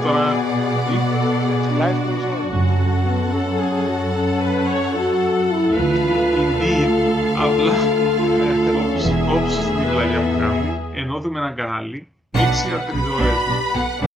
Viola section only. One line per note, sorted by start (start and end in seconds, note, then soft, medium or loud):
0.00 0.82 G#4 soft
0.87 1.14 F#4 soft
1.14 1.41 A4 soft
1.42 1.69 G#4 soft
1.68 3.33 F#4 medium
3.33 3.60 A4 soft
3.59 3.87 G#4 soft
3.86 4.14 F#4 soft
4.14 4.41 A4 soft
4.42 4.69 B4 soft
4.66 4.95 C#5 medium
4.93 5.74 A4 medium
5.75 6.57 B4 medium
6.56 7.39 A4 medium
7.39 7.66 F4 soft
7.67 7.94 E4 soft
7.93 8.21 F4 soft
8.22 9.03 A4 medium
9.03 9.85 G#4 medium
9.85 10.12 B4 soft
10.12 10.40 A4 soft
10.40 10.68 G#4 soft
12.35 12.62 D4 medium
12.35 13.98 B4 medium
12.64 12.72 D4 soft
12.93 13.01 B3 soft
13.18 13.45 D4 medium
13.48 13.56 D4 soft
13.75 13.83 B3 soft
14.03 14.06 D4 soft
14.03 14.06 A4 soft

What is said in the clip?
Τώρα... Τι; Life goes on. Indeed, απλά κόψεις, κόψεις την βλαγιά που κάνεις, ενώθουμε ένα κανάλι, δείξει για τρεις ώρες